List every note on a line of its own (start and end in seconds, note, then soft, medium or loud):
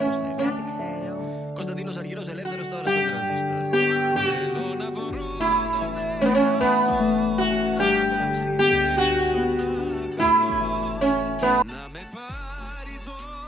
0.00 0.44 A2 soft
0.00 0.44 E3 soft
0.00 3.31 A3 soft
0.00 0.36 C#4 medium
0.38 2.91 D2 soft
0.38 1.25 D4 medium
0.79 1.24 A2 soft
1.19 2.91 D3 soft
1.59 2.91 F#3 soft
2.45 2.86 F#4 soft
2.85 5.45 G2 medium
2.85 3.72 G4 medium
3.29 5.45 D3 soft
3.72 4.58 B3 soft
3.72 4.12 G4 medium
4.15 4.98 D4 soft
4.15 4.27 G4 medium
4.27 5.44 F#4 medium
4.58 7.69 B3 soft
4.99 7.79 D4 soft
5.40 7.84 A2 soft
5.40 6.21 E4 medium
5.81 6.59 E3 soft
6.21 6.99 A3 soft
6.21 6.25 C#4 medium
6.26 6.33 B3 medium
6.35 6.58 C#4 medium
6.60 7.39 E3 soft
6.60 7.42 B3 medium
6.99 10.32 A3 medium
7.38 7.84 E3 soft
7.38 7.79 F#4 medium
7.79 10.23 G2 medium
7.79 8.58 G4 medium
8.20 10.23 D3 soft
8.59 9.37 B3 soft
8.59 8.97 G4 medium
8.98 9.77 D4 soft
8.98 10.21 F#4 medium
9.37 11.62 B3 soft
9.78 11.62 D4 soft
10.18 10.99 A2 medium
10.18 11.01 E4 medium
10.61 11.46 E3 soft
11.01 11.40 A2 soft
11.01 11.42 C#4 medium
11.42 11.62 A2 soft
11.42 11.62 B3 medium